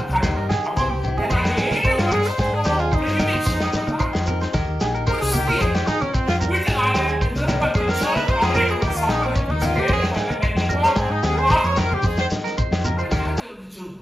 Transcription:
Already playing: F2 C#3 C4 G#4 C5
0.09 C2, shekere
0.22 D#2 D#3 G4 C5, kick, snare, high conga, low agogo, shekere
0.36 G2 A#4
0.49 G4 G#4, snare, high conga, low agogo, shekere
0.64 shekere
0.76 C2 C3 E3 C4 G#4, kick, shekere
0.81 E4 G4
0.90 G4, high conga
1.03 low conga, low agogo, shekere
1.08 E4
1.17 G#4, low conga
1.30 F2 G#4 C5, kick, crash, low conga, shekere
1.44 snare, low agogo, shekere
1.57 G#4, snare, low conga, shekere
1.71 A#4, snare, high conga, shekere
1.83 F2 C4 C5, kick, shekere
1.98 G2 F4, snare, low agogo
2.11 G2 G#4 A#4, low conga, shekere
2.25 C5, shekere
2.38 G#2 G#4 C5, kick, snare, low agogo, shekere
2.52 G#2 G#4
2.64 D#2 C4 G4 C5, snare, low agogo, shekere
2.79 F4 G#4, shekere
2.91 D#3 D#4 C5, kick, shekere
3.06 G2, snare, shekere
3.19 D#4 A#4, snare, high conga, low conga, low agogo, shekere
3.33 C5, high conga
3.46 F2 G#4 C5, kick, low conga, shekere
3.60 snare, low agogo, shekere
3.73 G#3, snare, low conga, shekere
3.87 muted clean electric guitar stroke, high conga, shekere
3.99 F3 C5, kick, shekere
4.13 F2, snare, low agogo
4.26 C4 A#4, low conga, shekere
4.41 C5, snare, shekere
4.53 D#2 D#3 G4 A#4, kick, snare, low agogo, shekere
4.67 D#2
4.80 A#1 D#4 G#4, snare, low agogo, shekere
4.94 A#4, shekere
5.07 A#3 A#4 C5, kick, shekere
5.20 C2 G#4
5.33 D#4 G4 A#4, high conga, low conga, low agogo, shekere
5.47 A#4 C5, high conga
5.59 F2 C4 G#4 C5, kick, low conga, shekere
5.74 G4, snare, low agogo, shekere
5.87 D#4 G#4, snare, low conga, shekere
6.01 C#4 A#4, high conga, shekere
6.14 F2 C4 C5, kick, shekere
6.27 F2 F4, snare, low agogo
6.40 G2 A#4, low conga, shekere
6.54 C5, shekere
6.67 G#2 G#4, kick, snare, low agogo, shekere
6.81 G#2
6.94 D#2 C4 G4, snare, low agogo, shekere
7.08 G#4, shekere
7.21 C5, kick, shekere
7.35 C2, snare, shekere
7.48 D#4 A#4, snare, high conga, low conga, low agogo, shekere
7.62 C5, high conga
7.74 F2 C4 G#4 C5, kick, low conga, shekere
7.88 A#4, snare, low agogo, shekere
8.01 G#3 G#4 C#5, snare, low conga, shekere
8.15 A#4 B4, snare, high conga, shekere
8.28 F3 C5, kick, shekere
8.42 F2 G#4, snare, low agogo, shekere
8.54 C4 A#4, high conga, low conga, shekere
8.68 G#4 C5, shekere
8.81 D#2 D#3 D#4 G4 A#4, kick, snare, low agogo, shekere
8.95 D#2 F4, shekere
9.08 A#1 D#4 G#4, snare, low agogo
9.22 C4 A#4, shekere
9.35 A#3 C#4, muted clean electric guitar stroke, kick, shekere
9.48 D#2 D#4, high conga
9.61 D#4 F4 A#4, high conga, low conga, low agogo, shekere
9.76 G4 C5, high conga, shekere
9.88 F2 C4 G#4 C5, kick, low conga, shekere
10.02 snare, low agogo, shekere
10.15 G#3 G#4, snare, low conga
10.30 A#4, high conga, shekere
10.42 F2 C5, kick, shekere
10.55 F2, snare, low agogo
10.69 G2 A#4, low conga, shekere
10.84 C#4 C5, snare, shekere
10.96 G#2 C4 G#4, kick, snare, low agogo, shekere
11.09 G#2 D#4
11.23 D#2 C4 G4 G#4, snare, low agogo, shekere
11.37 G#4 C5, shekere
11.50 G#2 C5, kick, shekere
11.64 F2 C#5, shekere
11.76 G2 A#4, snare, high conga, low conga, low agogo, shekere
11.91 G4 C5, high conga
12.02 F2 C4 G#4 C5, kick, low conga, shekere
12.17 C5, snare, low agogo, shekere
12.30 G#3, snare, low conga, shekere
12.44 A#4, snare, shekere
12.58 C5, muted steel-string acoustic guitar stroke, kick, shekere
12.71 F2, snare, low agogo
12.84 C#3 A#4, low conga, shekere
12.99 C5, shekere
13.11 D#2 D#3 G4 A#4, kick, snare, low agogo, shekere
13.25 D#2
13.37 shekere

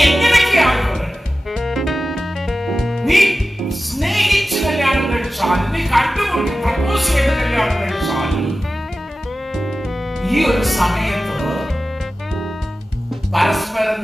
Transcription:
0.03 D#2 F#3 A#3 C#4 D#4 F#4 A#4, kick, ride
0.23 snare
0.34 C#2, kick, hi-hat pedal, ride
0.53 F#3 B3 C4 E4 G#4, ride
0.65 G#1, kick, snare
0.83 kick
0.95 A1, kick, hi-hat pedal, ride
1.14 muted upright bass stroke, ride
1.26 C#2, kick, ride
1.45 G#3, muted upright bass stroke
1.56 C2 A#3, kick, hi-hat pedal, ride
1.76 F3 C4 C#4 D#4 G#4, ride
1.86 D#2 D#4, kick, ride
2.17 F2 D#4, kick, hi-hat pedal, ride
2.35 C#4, ride
2.48 G2 A#3, kick, ride
2.67 F3 G3 A#3 D4 G4
2.78 A#2, kick, hi-hat pedal, ride
2.97 ride
3.09 C3, kick, ride
3.40 G#2, kick, hi-hat pedal, ride
3.59 F3 G#3 C4 D#4 G#4, ride
3.71 F2, kick, ride
3.81 D#2
3.91 C2
4.01 G2, kick, hi-hat pedal, ride
4.20 ride
4.32 G#2, kick, ride
4.51 F3 G#3 C4 D#4 G#4, muted upright bass stroke
4.62 F2, kick, hi-hat pedal, ride
4.82 ride
4.93 D#2 F#3 A#3 C#4 D#4 A#4, kick, ride
5.12 kick, ride
5.24 C#2, kick, hi-hat pedal, ride
5.43 F#3 A#3 C4 F4 G#4
5.54 G#1, kick, ride
5.85 C2, kick, hi-hat pedal, ride
5.95 G#1
6.04 F#1, ride
6.15 C#2, kick, ride
6.35 F3 G#3 C4 C#4 G#4
6.46 D2 A#3, kick, hi-hat pedal, ride
6.65 C4, kick, crash
6.76 C#2 F3 G#3 C4 C#4 G#4
7.08 C2, kick, hi-hat pedal, ride
7.27 D#4, snare, ride
7.39 A#1, kick, ride
7.58 F4, snare
7.69 F2, kick, hi-hat pedal, ride
7.89 G4, ride
8.00 D#2 E3 A#3 C#4 D#4 G4, kick
8.19 ride
8.31 G2 E3 A#3 C#4 D#4 G4, kick, hi-hat pedal, ride
8.50 ride
8.61 D#2 D#4, kick, ride
8.89 F2 F4, kick, hi-hat pedal, ride
8.97 D#4
9.09 D4, muted upright bass stroke, ride
9.17 D#4
9.23 D2 C4, kick, ride
9.54 G1 F3 D4 D#4 G4, kick, hi-hat pedal, ride
9.72 ride
9.84 A1 B3, kick, ride
10.15 F#1, kick, hi-hat pedal, ride
10.34 G3 B3 C#4 A4, ride
10.46 G1 B3, kick, ride
10.65 F#4, kick, ride
10.77 A1, hi-hat pedal
10.96 E4, ride
11.08 G#1 G4, kick, ride
11.39 C2 G3 A#3 C4 D#4 G#4, kick, hi-hat pedal, ride
11.49 snare
11.58 snare, ride
11.69 D#2 C4, kick, ride
12.00 G2 C4, kick, hi-hat pedal, ride
12.19 D#4, ride
12.31 F2 F3 G#3 D#4 G4, kick, ride
12.61 G#2, kick, hi-hat pedal, ride
12.81 ride
12.92 A#2, kick, ride
13.11 snare
13.23 G2, kick, hi-hat pedal, ride
13.42 D#3 G3 C4 D#4 F4 G4
13.54 D#2, kick, ride

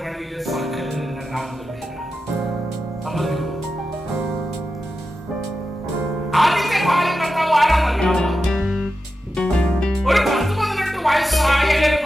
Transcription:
0.45 C3 G3 A#3 D#4 D5, open hi-hat
0.90 closed hi-hat
1.20 open hi-hat
1.36 open hi-hat
1.68 D#5
1.82 G5, closed hi-hat
1.98 A#5
2.11 C6, open hi-hat
2.27 A#2 F3 G#3 C#4 C5, open hi-hat
2.72 closed hi-hat
3.02 open hi-hat
3.13 D#2 D#3, open hi-hat
3.19 G3 F4
3.24 C#5
3.62 A#5, closed hi-hat
3.78 G5
3.92 D#5, open hi-hat
4.06 G#2 D#3 A#3 G4, open hi-hat
4.11 C5
4.53 closed hi-hat
4.83 open hi-hat
4.98 open hi-hat
5.27 G#3 C4 G#4 D5
5.43 closed hi-hat
5.84 D2 D3
5.88 G#3 F4, open hi-hat
5.95 C5
6.33 closed hi-hat
6.48 snare
6.63 snare, open hi-hat
6.77 C#2 C#3 F3 D#4, open hi-hat
6.82 B4
7.24 closed hi-hat
7.54 open hi-hat
7.69 C2, open hi-hat
7.98 F#3 A#3 D4 D#4 F#4 G4
8.14 F3 F4, closed hi-hat
8.44 G3 G4, kick, ride
8.59 G1
9.05 closed hi-hat
9.35 F#3 F#4, open hi-hat
9.49 C2 F3 A#3 D4 D#4 F4 G4, open hi-hat
9.82 G3 G4
9.95 closed hi-hat
10.25 A#3 D4 D#4 G4, muted upright bass stroke, snare, open hi-hat
10.40 G1, open hi-hat
10.86 closed hi-hat
11.30 C2 D#5, open hi-hat
11.48 C5
11.63 G4
11.76 D#4, closed hi-hat

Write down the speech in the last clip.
പള്ളിയിലെ സഖലിൽ രണ്ടാമത് കിട്ടിയതാണ് സമ്മതിക്കുമോ? ആദ്യത്തെ ഭാര്യ ഭർത്താവ് ആരാന്നറിയാമോ ഒരു പത്ത് പതിനെട്ട് വയസ്സായി അല്ലെങ്കിൽ